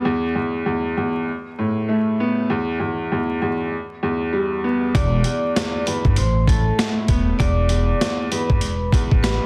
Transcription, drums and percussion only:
4.95 kick loud
4.95 closed hi-hat medium
5.24 closed hi-hat medium
5.56 snare loud
5.56 closed hi-hat loud
5.87 closed hi-hat medium
6.05 kick medium
6.16 closed hi-hat loud
6.48 kick medium
6.48 closed hi-hat medium
6.79 snare loud
6.79 closed hi-hat medium
7.08 kick medium
7.08 closed hi-hat medium
7.40 kick loud
7.40 closed hi-hat medium
7.69 closed hi-hat medium
8.01 snare loud
8.01 closed hi-hat medium
8.32 closed hi-hat medium
8.50 kick medium
8.61 closed hi-hat loud
8.92 kick medium
8.92 closed hi-hat medium
9.11 kick loud
9.24 snare loud
9.24 closed hi-hat medium

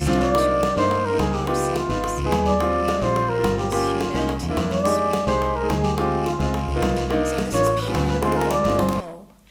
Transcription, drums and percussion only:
0.06 cowbell medium
0.06 high conga medium
0.06 short guiro medium
0.21 cowbell medium
0.21 high conga medium
0.21 short guiro medium
0.34 high bongo medium
0.34 high conga soft
0.34 long guiro medium
0.49 high conga soft
0.63 high bongo medium
0.63 high conga medium
0.63 short guiro medium
0.77 short guiro medium
0.91 high bongo medium
0.91 high conga soft
0.91 long guiro medium
1.05 high conga soft
1.19 high bongo medium
1.19 low bongo medium
1.19 high conga medium
1.19 short guiro medium
1.33 short guiro medium
1.47 high bongo medium
1.47 high conga soft
1.47 long guiro medium
1.62 high conga soft
1.76 high bongo medium
1.76 high conga medium
1.76 short guiro medium
1.90 high bongo soft
1.90 high conga soft
1.90 short guiro medium
2.04 high bongo medium
2.04 high conga soft
2.04 long guiro medium
2.18 high bongo soft
2.18 high conga soft
2.32 high bongo medium
2.32 low bongo medium
2.32 high conga medium
2.32 short guiro medium
2.46 high bongo soft
2.46 high conga medium
2.46 short guiro medium
2.59 high bongo medium
2.59 long guiro medium
2.74 high conga soft
2.88 high bongo medium
2.88 high conga medium
2.88 short guiro medium
3.02 high conga soft
3.02 short guiro medium
3.16 high bongo medium
3.16 high conga soft
3.16 long guiro medium
3.30 high conga soft
3.44 high bongo medium
3.44 low bongo medium
3.44 high conga medium
3.44 short guiro medium
3.58 short guiro medium
3.72 high bongo medium
3.72 long guiro medium
3.87 high conga soft
4.00 high bongo medium
4.00 high conga medium
4.00 short guiro medium
4.15 high bongo soft
4.15 high conga soft
4.15 short guiro medium
4.28 high bongo medium
4.28 high conga soft
4.28 long guiro medium
4.43 high bongo soft
4.57 high bongo medium
4.57 low bongo medium
4.57 high conga medium
4.57 short guiro medium
4.71 high bongo soft
4.71 high conga medium
4.71 short guiro medium
4.85 high bongo medium
4.85 high conga soft
4.85 long guiro medium
5.00 high conga soft
5.13 high bongo medium
5.13 high conga medium
5.13 short guiro medium
5.27 high conga soft
5.27 short guiro medium
5.42 high bongo medium
5.42 high conga soft
5.42 long guiro medium
5.56 high conga soft
5.69 high bongo medium
5.69 low bongo medium
5.69 high conga medium
5.69 short guiro medium
5.84 high conga medium
5.84 short guiro medium
5.98 high bongo medium
5.98 high conga soft
5.98 long guiro medium
6.12 high conga soft
6.26 high bongo medium
6.26 high conga medium
6.26 short guiro medium
6.40 high bongo soft
6.40 high conga soft
6.40 short guiro medium
6.54 high bongo medium
6.54 high conga soft
6.54 long guiro medium
6.69 high bongo soft
6.82 high bongo medium
6.82 low bongo medium
6.82 high conga medium
6.82 short guiro medium
6.96 high bongo soft
6.96 high conga medium
6.96 short guiro medium
7.10 high bongo medium
7.10 high conga soft
7.10 long guiro medium
7.25 high conga soft
7.38 high bongo medium
7.38 high conga medium
7.38 short guiro medium
7.52 high conga soft
7.52 short guiro medium
7.66 high bongo medium
7.66 long guiro medium
7.81 high conga soft
7.94 high bongo medium
7.94 low bongo medium
7.94 high conga medium
7.94 short guiro medium
8.08 short guiro medium
8.22 high bongo loud
8.22 high conga soft
8.22 long guiro medium
8.32 high bongo medium
8.37 high conga soft
8.41 high bongo medium
8.51 high bongo medium
8.51 high conga medium
8.51 short guiro medium
8.64 high conga medium
8.64 short guiro medium
8.70 low bongo medium
8.78 low bongo medium
8.78 high conga loud
8.78 long guiro medium
8.89 low bongo medium
8.93 low conga medium

